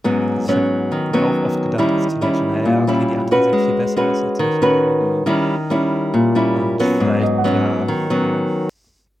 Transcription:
<<
  \new Staff \with { instrumentName = "Grand piano" } { \time 4/4 \key gis \minor \tempo 4 = 138 r1 | r1 | r1 | r1 |
r8 dis''16 fis''4~ fis''16 r2 | }
  \new Staff \with { instrumentName = "Nylon-string guitar" } { \time 4/4 \key gis \minor << { <fis b cis'>4 <fis b cis'>4. <fis b cis'>4. | <g cis' e'>8 r8 <g cis' e'>4. <g cis' e'>4 <cis' fis' b'>8~ | <cis' fis' b'>4 <cis' fis' b'>4. <cis' fis' b'>4. | <g cis' e'>8 r8 <g cis' e'>4. <g cis' e'>4 <fis b cis'>8~ |
<fis b cis'>4 <fis b cis'>4. <fis b cis'>4. | } \\ { gis,2 dis2 | dis2 ais,2 | gis2 dis2 | dis2 ais,2 |
gis,2 dis2 | } >> }
>>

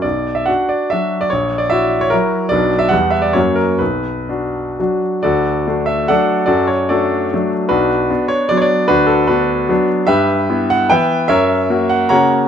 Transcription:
<<
  \new Staff \with { instrumentName = "Grand piano" } { \time 3/4 \key b \minor \tempo 4 = 147 d''8. e''16 fis''8 d''8 e''8. d''16 | cis''8. d''16 e''8. cis''16 ais'4 | d''8. e''16 fis''8 e''16 d''16 cis''8 ais'8 | b'2~ b'8 r8 |
\key d \major <fis' a' d''>4. e''8 <a' d'' fis''>4 | <fis' a' d''>8 cis''8 <fis' a' d''>4. r8 | <d' fis' b'>4. cis''8 \tuplet 3/2 { d''16 cis''16 d''4 } | <d' fis' b'>8 a'8 <d' fis' b'>4. r8 |
\key e \dorian <g' b' e''>4. fis''8 <b' e'' g''>4 | <ais' cis'' e''>4. fis''8 <cis'' fis'' ais''>4 | }
  \new Staff \with { instrumentName = "Grand piano" } { \time 3/4 \key b \minor b,,4 <d' fis'>4 <fis d' fis'>4 | ais,,4 <e' fis'>4 <fis e' fis'>4 | <b,, fis d' b'>4 <e, g b b'>4 <fis, fis ais fis'>4 | b,,4 <d' fis'>4 <fis d' fis'>4 |
\key d \major d,4 <a d'>4 <fis a d'>4 | fis,4 <a d'>4 <fis a d'>4 | b,,4 <b d'>4 <fis b d'>4 | d,4 b4 <fis b d'>4 |
\key e \dorian g,4 <b e'>4 <e b e'>4 | fis,4 <ais fis'>4 <cis ais fis'>4 | }
>>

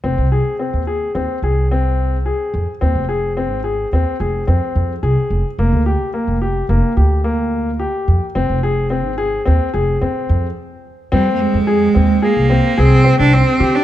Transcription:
<<
  \new Staff \with { instrumentName = "Grand piano" } { \time 5/4 \key f \dorian \tempo 4 = 108 c'8 aes'8 c'8 aes'8 c'8 aes'8 c'4 aes'4 | c'8 aes'8 c'8 aes'8 c'8 aes'8 c'4 aes'4 | bes8 g'8 bes8 g'8 bes8 g'8 bes4 g'4 | c'8 aes'8 c'8 aes'8 c'8 aes'8 c'4 r4 |
c'4 aes'8 c'8 aes'8 c'8 aes'8 c'4 g'8 | }
  \new Staff \with { instrumentName = "Cello" } { \time 5/4 \key f \dorian r1 r4 | r1 r4 | r1 r4 | r1 r4 |
g16. bes32 aes4. bes4 c'8. d'16 c'8. d'16 | }
  \new Staff \with { instrumentName = "Upright bass" } { \clef bass \time 5/4 \key f \dorian f,,16 c,8 r8 ees,8. ees,16 r16 c,2 f,16 r16 | ees,16 f,,4 aes,,8. ees,16 r16 f,,8 f,16 r16 f,8 c,16 r16 f,,16 r16 | f,,16 d,8 r8 f,,8. f,,16 r16 d,2 f,16 r16 | f,,16 f,,4 aes,,8. ees,16 r16 f,,8 f,16 r16 f,8 r4 |
f,8. f,8. ees,8 r16 c,8 r16 c,8. c,8 r16 d16 r16 | }
>>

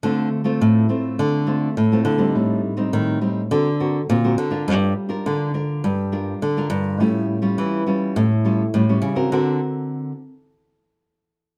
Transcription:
<<
  \new Staff \with { instrumentName = "Nylon-string guitar" } { \time 4/4 \key d \minor \tempo 4 = 103 << { d4 a,4 d4 a,4 | a,4 a,4 d4 d4 | g4 d4 g4 d4 | a,4 e4 a,4 e4 |
<d c' fis' ais'>8 r2. r8 | } \\ { <a c' f'>8. <a c' f'>8. <a c' f'>4 <a c' f'>8 r16 <a c' f'>8 <g c' ees'>16~ | <g c' ees'>8. <g c' ees'>8. <g c' ees'>16 r16 <c' fis' ais'>16 r16 <c' fis' ais'>16 r16 <c' fis' ais'>16 <c' fis' ais'>8 <d' eis' ais'>16~ | <d' eis' ais'>8. <d' f' bes'>8. <d' f' bes'>8. r16 <d' f' bes'>8 r16 <d' f' bes'>8. | <g cis' f'>8. <g cis' f'>8. <g cis' f'>8. r16 <g cis' f'>16 r16 <g cis' f'>16 <g cis' f'>8 <c' fis' bes'>16~ |
<c' fis' bes'>8. r2. r16 | } >> }
  \new Staff \with { instrumentName = "Nylon-string guitar" } { \clef bass \time 4/4 \key d \minor d8 r8 a,8 r8 d4 a,8 d8 | a,8 r8 ees8 r8 d4 ais,8 d8 | g,8 r8 d8 r8 g,4 d8 g,8 | a,8 r8 e8 r8 a,4 a,8 cis8 |
d8 r2. r8 | }
>>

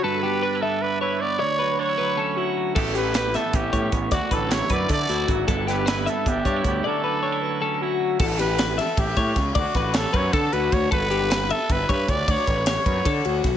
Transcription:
<<
  \new Staff \with { instrumentName = "Clean electric guitar" } { \time 7/8 \key d \major \tempo 4 = 154 a'8 g'8 b'8 e''4 cis''4 | d''8 b'8 cis''8 b'8 a'8 fis'4 | a'8 g'8 b'8 e''4 cis''4 | d''8 b'8 cis''8 b'8 a'8 fis'4 |
a'8 g'8 b'8 e''4 cis''4 | d''8 b'8 cis''8 b'8 a'8 fis'4 | a'8 g'8 b'8 e''4 cis''4 | d''8 b'8 cis''8 b'8 a'8 fis'4 |
a'8 g'8 b'8 e''4 cis''4 | d''8 b'8 cis''8 b'8 a'8 fis'4 | }
  \new Staff \with { instrumentName = "Trumpet" } { \time 7/8 \key d \major b'4. a'8 b'8 b'8 d''8 | cis''4 cis''2 r8 | r8 b'4 a'8 g'4 r8 | fis'8 a'8 cis''8 d''8 d''4 r8 |
r8 b'4 a'8 g'4 g'8 | a'2~ a'8 r4 | r8 b'4 a'8 g'4 r8 | fis'8 fis'8 a'8 cis''8 a'8 b'8 cis''8 |
b'4. a'8 b'8 b'8 d''8 | cis''4 cis''2 r8 | }
  \new Staff \with { instrumentName = "Clean electric guitar" } { \time 7/8 \key d \major << { d8 b8 d'16 e'16 b8 d'8 e'8 b8 | r8 fis8 d'16 e'16 fis8 cis'8 e'8 fis8 | <e b cis' g'>8 b8 g'8 b8 cis'8 cis'8 b8 | r8 fis8 e'8 fis8 a8 e'8 fis8 |
<d b d' e'>8 b8 e'8 b8 d'8 d'16 e'16 b8 | <d fis cis' e'>8 fis8 d'16 e'16 fis8 cis'8 e'8 fis8 | r2. r8 | r2. r8 |
r2. r8 | r2. r8 | } \\ { g,2.~ g,8 | d,2.~ d,8 | a,2.~ a,8 | d,2.~ d,8 |
g,2.~ g,8 | d,2.~ d,8 | r2. r8 | r2. r8 |
r2. r8 | r2. r8 | } >> }
  \new Staff \with { instrumentName = "Picked electric bass" } { \clef bass \time 7/8 \key d \major r2. r8 | r2. r8 | a,,2 a,,8 a,8 a,,8 | d,16 r16 a,,4 fis,8 d8 d,8 gis,,8 |
g,,2 g,,8 g,8 d,8 | r2. r8 | a,,2 a,,8 a,8 cis,8 | d,16 r16 a,,4 fis,8 d8 d,8 d,8 |
g,,2 g,,8 g,8 d,8 | d,16 r16 a,,4 fis,8 d8 d,8 b,,8 | }
  \new DrumStaff \with { instrumentName = "Drums" } \drummode { \time 7/8 r4 r4 r4. | r4 r4 r4. | <cymc bd>8 hh8 <hh sn>8 <hh sn>8 <hh bd>8 <hh bd>8 <hh bd>8 | <hh bd>8 <hh bd>8 <hh sn>8 <hh bd>8 <hh bd>8 hh8 <hh bd>8 |
<hh bd>8 <hh sn>8 <hh sn>8 hh8 <hh bd>8 <hh bd>8 <hh bd>8 | r4 r4 r4. | <cymc bd>8 <cymr sn>8 <cymr sn>8 <cymr sn>8 <bd cymr>8 <bd cymr sn>8 <bd cymr sn>8 | <bd cymr>8 <bd cymr sn>8 <cymr sn>8 <bd cymr>8 <bd cymr sn>8 cymr8 <bd cymr>8 |
<bd cymr>8 cymr8 <cymr sn>8 cymr8 <bd cymr>8 <bd cymr>8 <bd cymr>8 | <bd cymr>8 <bd cymr>8 <cymr sn>8 <bd cymr>8 <bd cymr>8 cymr8 <bd cymr sn>8 | }
>>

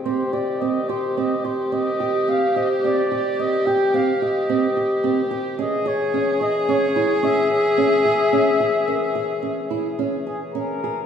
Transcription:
<<
  \new Staff \with { instrumentName = "Flugelhorn" } { \time 5/4 \key c \minor \tempo 4 = 109 c''8 d''8 ees''8 c''8 ees''8 c''8 ees''4 f''8 ees''8 | d''4 ees''8 g''8 f''8 ees''2 r8 | ees''8 des''4 ees''8 des''4 fes''2~ | fes''2.~ fes''8 aes'8 bes'4 | }
  \new Staff \with { instrumentName = "Celesta" } { \time 5/4 \key c \minor r1 r8 c''8~ | c''4 r1 | r1 r8 aes'8~ | aes'4 bes'4. r2 r8 | }
  \new Staff \with { instrumentName = "Viola" } { \time 5/4 \key c \minor g'1~ g'4~ | g'1~ g'4 | aes'1~ aes'4~ | aes'1~ aes'8 r8 | }
  \new Staff \with { instrumentName = "Nylon-string guitar" } { \time 5/4 \key c \minor c'8 g'8 c'8 g'8 c'8 g'8 c'8 g'8 c'8 g'8 | c'8 g'8 c'8 g'8 c'8 g'8 c'8 g'8 c'8 g'8 | des'8 aes'8 des'8 aes'8 des'8 fes'8 des'8 aes'8 des'8 aes'8 | des'8 aes'8 des'8 aes'8 des'8 fes'8 des'8 aes'8 des'8 aes'8 | }
  \new Staff \with { instrumentName = "Harmonium" } { \time 5/4 \key c \minor <ees c' g'>1~ <ees c' g'>4~ | <ees c' g'>1~ <ees c' g'>4 | <fes des' aes'>1~ <fes des' aes'>4~ | <fes des' aes'>1~ <fes des' aes'>4 | }
>>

